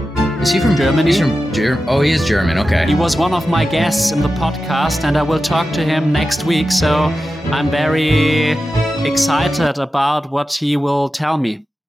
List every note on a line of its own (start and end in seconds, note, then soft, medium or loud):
0.00 0.18 C#3 medium
0.00 0.18 C#4 medium
0.00 0.18 E4 medium
0.00 0.70 A4 medium
0.00 0.18 C#5 medium
0.00 0.18 E5 medium
0.00 0.18 E6 medium
0.06 0.37 A3 medium
0.15 0.24 D2 medium
0.15 0.25 D2 medium
0.15 1.52 D3 medium
0.15 0.24 F3 medium
0.15 0.36 A3 loud
0.15 0.25 A3 medium
0.15 0.39 F4 loud
0.15 0.37 A4 loud
0.15 0.24 A5 loud
0.15 0.23 A5 medium
0.15 0.26 A5 medium
0.27 1.52 D4 medium
0.37 0.47 D2 medium
0.37 0.81 F3 medium
0.37 0.47 F3 medium
0.37 1.37 A3 medium
0.37 0.47 A3 medium
0.37 0.83 D4 medium
0.37 0.81 F4 loud
0.37 0.81 F5 medium
0.37 0.82 F5 medium
0.60 0.69 D2 medium
0.60 0.68 F3 medium
0.60 0.68 A3 medium
0.60 1.26 D5 medium
0.72 1.14 A4 soft
0.81 0.92 D2 medium
0.81 1.04 E3 medium
0.81 0.90 F3 medium
0.81 0.90 A3 medium
0.81 1.03 C#4 medium
0.81 1.05 E4 loud
0.81 1.04 E5 medium
0.81 1.05 E5 medium
0.81 1.06 E5 medium
0.81 1.03 F5 medium
0.93 1.52 D6 medium
1.03 1.13 D2 medium
1.03 1.14 D2 medium
1.03 1.50 D3 medium
1.03 1.13 F3 medium
1.03 1.13 A3 medium
1.03 1.49 B3 medium
1.03 1.49 D4 medium
1.03 1.50 D5 medium
1.03 1.49 D5 medium
1.03 1.50 D5 medium
1.03 1.52 F5 medium
1.16 1.52 A4 medium
1.27 1.36 D2 medium
1.27 1.37 D2 medium
1.27 1.36 F3 soft
1.27 1.35 A3 soft
1.38 1.52 A3 soft
1.47 1.58 E1 medium
1.47 1.56 E2 soft
1.47 1.59 E2 medium
1.47 2.62 B2 medium
1.47 2.88 E3 medium
1.47 2.63 G#3 medium
1.47 1.59 G#3 medium
1.47 2.62 B3 medium
1.47 2.64 B4 medium
1.51 1.59 E3 medium
1.51 2.63 B4 medium
1.57 1.64 E2 soft
1.62 1.72 E2 soft
1.62 2.89 G#3 soft
1.72 1.82 E1 medium
1.72 1.80 E2 soft
1.72 1.81 E2 medium
1.72 1.82 E3 soft
1.72 1.82 G#3 soft
1.72 2.75 E4 soft
1.81 1.87 E2 soft
1.81 2.88 B4 soft
1.88 1.95 E2 soft
1.95 2.04 E1 medium
1.95 2.04 E2 medium
1.95 2.03 E2 soft
1.95 2.05 E3 soft
1.95 2.05 G#3 soft
1.95 2.64 G#4 soft
2.05 2.11 E2 medium
2.05 2.52 E5 soft
2.12 2.19 E2 medium
2.18 2.28 E1 medium
2.18 2.26 E2 medium
2.18 2.27 E2 medium
2.18 2.28 E3 soft
2.18 2.27 G#3 soft
2.18 2.29 D5 medium
2.18 2.41 B5 soft
2.28 2.34 E2 medium
2.28 2.88 G#5 soft
2.35 2.42 E2 medium
2.41 2.50 E1 medium
2.41 2.50 E2 soft
2.41 2.50 E2 medium
2.41 2.50 E3 soft
2.41 2.49 G#3 soft
2.41 2.64 E5 medium
2.41 2.89 B5 soft
2.51 2.59 E2 medium
2.51 3.74 E5 soft
2.60 2.66 E2 medium
2.60 2.71 E3 soft
2.60 2.71 G#3 soft
2.64 2.73 E1 medium
2.64 2.72 E2 medium
2.64 2.73 E2 medium
2.64 2.89 G#4 soft
2.64 2.86 G#5 medium
2.74 2.82 E2 medium
2.74 3.31 E4 soft
2.85 2.94 A1 medium
2.85 4.21 A2 medium
2.85 2.95 F#3 medium
2.85 3.06 C#4 medium
2.85 3.06 E4 medium
2.89 3.08 F#5 medium
3.08 3.17 A1 soft
3.08 3.16 E3 soft
3.08 3.52 E3 medium
3.08 3.16 A3 medium
3.08 4.21 C#4 soft
3.08 3.53 E5 medium
3.32 4.21 E4 soft
3.52 3.62 A1 medium
3.52 3.75 A3 medium
3.52 3.73 C#4 medium
3.52 4.15 C#4 medium
3.52 3.73 E4 medium
3.52 4.21 C#5 medium
3.52 3.76 A5 medium
3.75 3.84 A1 soft
3.75 3.83 E3 soft
3.75 4.18 G#3 medium
3.75 3.83 A3 medium
3.75 4.21 E5 medium
3.75 4.19 G#5 medium
3.96 4.05 A1 soft
3.96 4.05 A3 soft
3.96 4.04 C#4 soft
3.96 4.21 A4 soft
4.17 4.28 B1 medium
4.17 5.52 B2 medium
4.17 4.85 F#3 medium
4.17 4.39 D4 medium
4.17 5.50 D4 medium
4.17 4.85 F#5 medium
4.40 4.49 B1 soft
4.40 4.48 F#3 soft
4.40 6.81 F#3 soft
4.63 5.70 D4 soft
4.84 4.94 B1 medium
4.84 5.06 E3 medium
4.84 5.05 D4 medium
4.84 5.28 F#4 soft
4.84 5.06 E5 medium
5.05 5.15 B1 soft
5.05 5.49 D3 medium
5.05 5.13 F#3 medium
5.05 6.14 D5 medium
5.05 5.51 D5 medium
5.27 5.36 B1 soft
5.27 5.35 B3 soft
5.27 6.82 F#4 medium
5.48 5.57 D2 medium
5.48 6.82 D3 medium
5.48 5.71 E3 medium
5.48 5.69 D4 medium
5.48 6.15 E4 medium
5.48 5.69 F#4 medium
5.48 5.72 E5 medium
5.70 5.80 D2 soft
5.70 6.14 D3 medium
5.70 5.79 F#3 medium
5.70 5.78 A3 medium
5.70 6.16 D5 medium
5.94 7.21 A4 soft
6.14 6.23 D2 medium
6.14 6.22 G#3 medium
6.14 6.79 D4 medium
6.14 6.35 D4 medium
6.14 6.35 F#4 medium
6.14 6.57 D5 soft
6.14 6.38 G#5 medium
6.36 6.45 D2 soft
6.36 6.79 F#3 medium
6.36 6.46 F#3 soft
6.36 6.45 A3 medium
6.36 6.79 F#5 medium
6.36 7.46 A5 soft
6.58 6.66 D2 soft
6.58 6.67 A3 soft
6.58 6.67 D4 medium
6.58 6.82 D5 soft
6.80 7.41 E2 medium
6.80 6.88 E2 medium
6.80 7.43 E3 medium
6.80 7.44 E3 medium
6.80 7.00 C#4 medium
6.80 7.02 C#4 medium
6.80 7.00 A4 medium
6.80 7.45 E5 medium
7.01 7.09 E2 soft
7.01 7.10 E3 soft
7.01 7.24 B3 medium
7.01 7.21 C#4 soft
7.01 7.10 C#4 soft
7.22 7.46 C#4 soft
7.22 7.31 C#4 medium
7.22 7.46 A4 soft
7.44 7.52 E2 medium
7.44 7.53 D3 medium
7.44 8.11 E3 medium
7.44 7.65 E4 medium
7.44 8.08 F#4 medium
7.44 7.65 G#4 medium
7.44 7.67 D5 medium
7.64 7.73 E2 soft
7.64 8.09 C#3 medium
7.64 7.72 G#3 medium
7.64 7.72 B3 soft
7.64 7.87 E4 soft
7.64 8.10 C#5 medium
7.87 7.95 E2 soft
7.87 7.95 B3 soft
7.87 7.95 E4 medium
7.87 8.52 E4 soft
7.87 8.12 G#4 soft
8.08 8.16 A1 medium
8.08 9.41 A2 medium
8.08 8.71 A2 medium
8.08 8.31 C#4 medium
8.08 8.29 E4 medium
8.08 9.39 E4 medium
8.08 8.30 A4 medium
8.08 8.32 C#6 medium
8.30 8.39 A1 soft
8.30 8.38 B3 soft
8.30 8.75 B3 medium
8.30 8.39 C#4 medium
8.30 9.41 C#4 soft
8.30 8.73 B5 medium
8.53 9.41 E4 soft
8.74 8.82 A1 medium
8.74 8.94 E4 medium
8.74 8.96 E4 medium
8.74 8.94 A4 medium
8.74 9.16 C#5 soft
8.74 8.96 E6 medium
8.96 9.04 A1 soft
8.96 9.04 B3 medium
8.96 9.04 C#4 soft
8.96 9.39 C#4 medium
8.96 9.41 E5 soft
8.96 9.40 C#6 medium
9.17 9.25 A1 soft
9.17 9.25 C#4 soft
9.17 9.25 E4 soft
9.17 9.40 C#5 soft
9.37 9.47 D2 medium
9.37 9.67 D3 medium
9.37 9.60 D4 medium
9.37 9.58 F#4 medium
9.37 9.67 F#4 medium
9.37 9.58 A4 medium
9.42 9.62 D6 medium
9.59 9.67 D2 soft
9.59 9.67 A3 soft
9.59 9.67 B3 medium
9.59 9.67 D4 soft
9.64 9.67 B5 medium